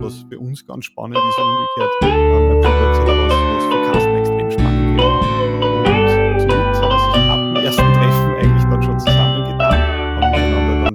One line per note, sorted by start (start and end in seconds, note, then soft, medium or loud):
1.15 1.36 C5 medium
1.38 1.80 C5 medium
1.81 2.03 B4 medium
2.01 3.45 D2 medium
2.01 2.64 D3 medium
2.01 2.68 A4 medium
2.65 3.05 D3 medium
2.65 3.06 A3 medium
2.65 3.06 D4 medium
2.65 5.83 F#4 medium
2.65 3.05 F#4 medium
2.65 5.83 A4 medium
2.65 3.08 B4 medium
2.65 5.84 D5 medium
3.06 3.29 D4 soft
3.06 3.28 F#4 medium
3.06 3.29 D5 medium
3.29 3.91 D3 medium
3.29 3.92 A3 medium
3.29 3.92 D4 medium
3.29 3.92 F#4 medium
3.29 3.71 C5 medium
3.71 3.95 B4 medium
3.93 4.42 A1 medium
3.93 5.18 A2 medium
3.93 4.54 A4 medium
4.58 5.13 B1 medium
4.58 4.98 D3 medium
4.58 4.98 A3 medium
4.58 4.99 D4 medium
4.58 4.98 F#4 medium
4.99 5.22 D4 soft
4.99 5.21 F#4 medium
4.99 5.42 C5 medium
5.21 5.76 A1 medium
5.21 5.84 D3 medium
5.21 5.84 A3 medium
5.21 5.85 D4 medium
5.21 5.85 F#4 medium
5.42 5.59 B4 medium
5.62 5.86 B4 medium
5.85 7.30 G1 medium
5.85 7.10 G2 medium
5.85 6.07 F#4 medium
5.85 6.36 A4 medium
5.85 7.78 D5 medium
6.07 7.77 G4 medium
6.36 6.52 G4 medium
6.49 7.12 A2 medium
6.49 6.82 B4 medium
6.83 6.91 B4 medium
6.91 7.13 C5 medium
7.14 7.76 B2 medium
7.14 7.54 D5 medium
7.56 7.78 D5 medium
7.78 8.26 C2 medium
7.78 9.02 C3 medium
7.78 9.69 G4 medium
7.78 8.39 C5 medium
7.78 9.69 C5 medium
7.78 8.05 D5 medium
8.05 9.70 E5 medium
8.42 8.97 B1 medium
8.42 9.05 B2 medium
9.07 9.62 C2 medium
9.07 9.69 C3 medium
9.07 9.60 D5 medium
9.60 9.69 E5 medium
9.69 10.89 D2 medium
9.69 10.33 D3 medium
9.69 9.93 G4 medium
9.69 10.89 A4 medium
9.69 10.22 D5 medium
9.75 10.00 E5 medium
9.93 10.89 F#4 medium
10.00 10.89 D5 medium
10.22 10.35 F#5 medium
10.33 10.89 D3 medium
10.33 10.89 A3 soft
10.33 10.89 D4 medium
10.33 10.89 F#4 medium
10.33 10.89 D5 medium
10.86 10.89 E5 medium